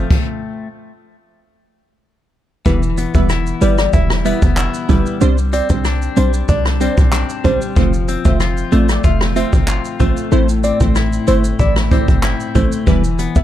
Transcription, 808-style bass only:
2.66 3.06 E1 loud
3.15 3.54 E1 loud
3.62 3.88 G1 medium
3.93 4.34 E1 loud
4.42 4.69 F1 loud
4.89 5.03 G1 medium
5.21 5.62 C2 loud
5.70 6.09 C2 loud
6.17 6.43 B1 medium
6.49 6.89 C2 loud
6.98 7.24 B1 medium
7.45 7.59 C2 loud
7.77 8.17 F1 loud
8.25 8.64 F1 loud
8.72 8.99 A1 medium
9.04 9.45 F1 loud
9.53 9.79 G1 medium
10.00 10.14 A1 medium
10.32 10.72 A1 loud
10.81 11.20 A1 loud
11.28 11.54 G1 medium
11.59 12.00 A1 loud
12.08 12.35 G1 medium
12.55 12.69 A1 medium
12.87 13.28 E1 loud
13.36 13.44 E1 loud

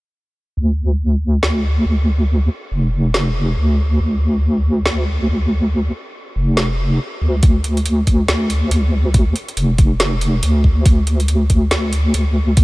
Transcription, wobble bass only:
0.57 1.41 D2 medium
1.43 1.84 D2 medium
1.86 2.49 D2 medium
2.71 3.56 F1 medium
3.57 3.98 D2 medium
4.00 4.84 D2 medium
4.86 5.27 D2 medium
5.28 5.91 D2 medium
6.36 6.99 F1 medium
7.21 7.41 D2 medium
7.43 8.27 D2 medium
8.28 8.70 D2 medium
8.71 9.34 D2 medium
9.57 10.41 F1 medium
10.43 10.84 D2 medium
10.85 11.70 D2 medium
11.71 12.13 D2 medium
12.14 12.63 D2 medium

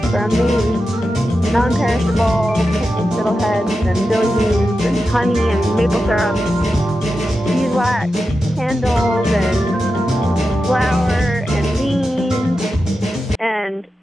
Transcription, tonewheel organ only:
0.03 2.23 A3 medium
0.03 2.23 A#3 soft
0.03 0.60 F4 medium
0.38 0.42 A4 medium
0.43 0.60 A#4 medium
0.61 0.79 F4 medium
0.80 0.97 G4 medium
0.93 0.97 A4 medium
0.97 1.15 A#4 medium
1.16 1.34 F4 medium
1.35 1.53 G4 medium
1.55 1.72 A#4 medium
1.73 1.90 F4 medium
1.92 2.09 G4 medium
2.07 2.10 A4 medium
2.11 2.28 A#4 medium
2.30 2.47 F4 medium
2.49 2.65 G4 medium
2.67 3.73 D4 medium
2.67 3.74 G4 medium
3.11 4.46 A3 medium
3.11 4.47 A#3 medium
3.11 4.47 F4 medium
4.24 4.51 A#4 medium
4.49 4.52 F#4 medium
4.53 4.79 G4 medium
4.81 5.34 F4 medium
5.35 7.00 G3 medium
5.35 7.00 D4 medium
5.35 7.01 F4 medium
5.35 5.49 G4 medium
5.53 6.05 G4 medium
6.07 6.73 A#4 medium
6.76 7.29 G4 medium
7.01 7.81 G3 soft
7.01 7.81 D4 soft
7.01 7.81 F4 medium
8.96 10.07 A3 medium
8.96 10.08 A#3 soft
8.96 10.09 F4 medium
8.96 9.15 F5 medium
9.17 9.34 D5 medium
9.36 9.53 F5 medium
9.55 9.71 D5 medium
9.74 9.90 C5 medium
9.94 10.09 A#4 medium
10.09 10.33 A3 soft
10.09 10.34 A#3 soft
10.09 11.17 D4 medium
10.09 10.34 F4 medium
10.09 11.18 G4 medium
11.47 11.85 A3 medium
11.47 11.85 A#3 soft
11.47 11.86 F4 medium
12.31 12.56 A3 soft
12.31 12.56 A#3 soft
12.31 12.56 F4 soft

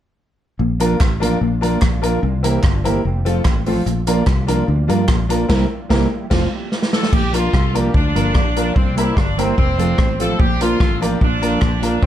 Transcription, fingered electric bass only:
0.59 0.94 A#1 loud
1.01 1.35 A1 medium
1.41 1.76 A#1 medium
1.82 2.17 A#1 medium
2.23 2.58 C2 loud
2.64 2.98 G1 medium
3.05 3.39 F1 medium
3.45 3.80 A1 medium
3.86 4.21 A#1 loud
4.27 4.61 C2 loud
4.68 4.86 D2 loud
4.89 5.06 G2 medium
5.08 5.43 A#1 medium
5.50 5.64 C2 loud
5.91 6.05 C2 medium
6.31 6.45 F1 medium
7.13 7.47 A#1 medium
7.54 7.88 C2 medium
7.94 8.12 D2 medium
8.16 8.32 G1 medium
8.35 8.70 A#1 medium
8.76 9.11 C2 medium
9.17 9.52 G1 medium
9.58 9.93 F1 medium
9.99 10.33 A1 medium
10.39 10.74 A#1 medium
10.80 11.15 A1 medium
11.21 11.56 A#1 loud
11.62 11.97 A#1 loud
12.03 12.06 C2 medium

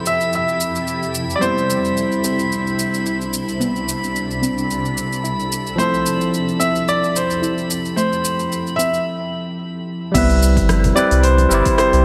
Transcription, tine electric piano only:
0.00 1.38 F3 medium
0.00 1.39 C4 medium
0.00 1.40 E4 medium
0.00 1.41 A4 medium
1.39 5.74 G3 medium
1.39 5.75 C4 medium
1.43 5.76 E4 medium
1.43 5.77 C5 medium
5.76 10.11 F3 medium
5.76 10.12 C4 medium
5.80 10.13 E4 medium
5.80 10.14 A4 medium
10.12 10.92 G3 medium
10.12 10.93 C4 medium
10.16 10.94 E4 medium
10.16 10.95 B4 medium
10.95 11.48 G3 medium
10.95 11.48 C4 medium
10.95 11.49 E4 medium
10.95 11.49 B4 loud
11.49 12.04 G3 medium
11.49 12.04 C4 medium
11.53 12.04 E4 medium
11.53 12.04 D5 loud

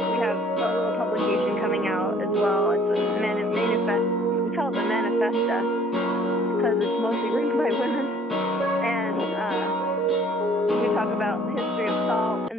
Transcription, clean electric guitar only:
0.00 0.56 F#3 medium
0.00 0.56 C#4 medium
0.00 0.58 D#4 medium
0.00 0.57 A#4 medium
0.57 1.18 F#3 medium
0.57 1.17 C#4 medium
0.57 1.19 D#4 medium
0.57 1.17 A#4 medium
1.17 2.36 G#2 medium
1.17 2.36 D#3 medium
1.17 2.34 F#3 medium
1.17 2.34 B3 medium
1.17 2.35 D#4 medium
1.17 2.35 G#4 medium
2.34 2.94 F#3 medium
2.34 2.94 B3 medium
2.34 2.94 D#4 medium
2.34 2.95 G#4 medium
2.94 3.53 F#3 medium
2.94 3.55 B3 medium
2.94 3.55 D#4 medium
2.94 3.55 G#4 medium
3.53 4.78 F#3 medium
3.53 4.73 A#3 medium
3.53 4.74 C#4 medium
3.53 4.74 F4 medium
3.53 4.75 A#4 medium
4.73 5.33 A#3 medium
4.73 5.34 C#4 medium
4.73 5.33 F4 medium
4.73 5.35 A#4 medium
5.33 5.93 A#3 medium
5.33 5.93 C#4 medium
5.33 5.93 F4 medium
5.33 5.94 A#4 medium
5.93 6.85 F#3 medium
5.93 7.11 A#3 medium
5.93 6.83 C#4 medium
5.93 6.81 F4 medium
5.93 6.81 A#4 medium
6.81 7.10 C#4 soft
6.81 7.11 F4 soft
6.81 7.11 A#4 soft
7.11 7.70 A#3 medium
7.11 7.71 C#4 medium
7.11 7.71 F4 medium
7.11 7.72 A#4 medium
7.71 8.30 A#3 medium
7.71 8.31 C#4 medium
7.71 8.31 F4 medium
7.71 8.31 A#4 medium
8.30 9.24 D#3 medium
8.30 9.49 F#3 medium
8.30 9.20 C#4 medium
8.30 9.20 D#4 medium
8.30 9.18 A#4 medium
9.20 9.49 C#4 soft
9.20 9.50 D#4 soft
9.20 9.49 A#4 soft
9.49 10.08 F#3 medium
9.49 10.08 C#4 medium
9.49 10.10 D#4 medium
9.49 10.10 A#4 medium
10.09 10.69 F#3 medium
10.09 10.69 C#4 medium
10.09 10.69 D#4 medium
10.09 10.69 A#4 medium
10.68 11.58 G#2 medium
10.68 11.58 D#3 medium
10.68 11.59 F#3 medium
10.68 11.58 B3 medium
10.68 11.58 D#4 medium
10.68 11.56 G#4 medium
11.57 11.85 F#3 soft
11.57 11.86 B3 soft
11.57 11.86 D#4 medium
11.57 11.87 G#4 medium
11.87 12.47 F#3 medium
11.87 12.47 B3 medium
11.87 12.47 D#4 medium
11.87 12.47 G#4 medium

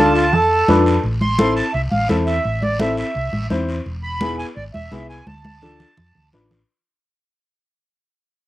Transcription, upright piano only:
0.00 0.22 D4 medium
0.00 0.23 F4 medium
0.00 0.23 A4 medium
0.68 0.93 D4 medium
0.68 0.93 F4 medium
0.68 0.93 B4 medium
1.39 1.63 C4 medium
1.39 1.64 E4 medium
1.39 1.64 A4 medium
2.09 2.34 C4 medium
2.09 2.34 E4 medium
2.09 2.34 A4 medium
2.80 3.04 C4 medium
2.80 3.05 E4 medium
2.80 3.05 A4 medium
3.50 3.75 C4 medium
3.50 3.75 E4 medium
3.50 3.75 C5 medium
4.21 4.46 B3 medium
4.21 4.46 E4 medium
4.21 4.46 G#4 medium
4.91 5.16 B3 medium
4.91 5.17 E4 medium
4.91 5.17 G#4 medium
5.62 5.87 D4 medium
5.62 5.87 F4 medium
5.62 5.87 A4 medium
6.33 6.58 D4 medium
6.33 6.58 F4 medium
6.33 6.58 B4 medium

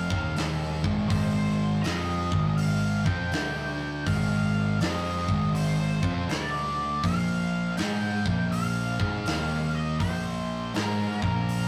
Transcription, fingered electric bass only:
0.11 0.35 D#2 medium
0.37 0.82 D#2 medium
0.84 1.09 G#1 medium
1.11 1.81 G#1 medium
1.85 2.29 F2 medium
2.32 3.02 G#1 loud
3.06 3.31 F2 loud
3.33 4.03 D2 medium
4.06 4.77 G#1 medium
4.81 5.26 F2 medium
5.29 5.99 G#1 medium
6.03 6.28 F2 medium
6.30 7.00 D2 medium
7.04 7.74 A#1 medium
7.79 8.23 G#2 loud
8.26 8.96 A#1 loud
9.00 9.24 G#2 medium
9.26 9.97 D#2 loud
10.01 10.71 A#1 medium
10.75 11.19 G#2 loud
11.23 11.67 A#1 medium

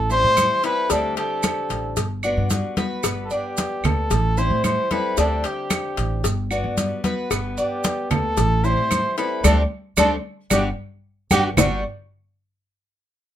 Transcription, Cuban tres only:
0.10 0.62 C5 medium
0.64 0.89 A4 medium
0.90 1.16 D4 medium
1.17 1.69 G4 medium
2.23 2.75 D4 medium
2.77 3.29 B4 medium
3.31 3.82 D4 medium
4.37 4.89 C5 medium
4.91 5.17 A4 medium
5.18 5.44 D4 medium
5.44 5.96 G4 medium
6.51 7.03 D4 medium
7.04 7.56 B4 medium
7.58 8.09 D4 medium
8.64 9.16 C5 medium
9.18 9.44 A4 medium
9.44 9.62 C4 loud
9.44 9.62 D4 loud
9.44 9.62 G4 medium
9.97 10.15 C4 medium
9.97 10.15 D4 medium
9.97 10.15 G4 medium
10.50 10.68 D4 medium
10.50 10.68 F#4 loud
10.50 10.68 G4 medium
11.31 11.48 D4 loud
11.31 11.48 F#4 loud
11.31 11.48 G4 loud
11.57 11.83 G3 medium
11.57 11.83 D4 medium
11.57 11.83 F#4 medium

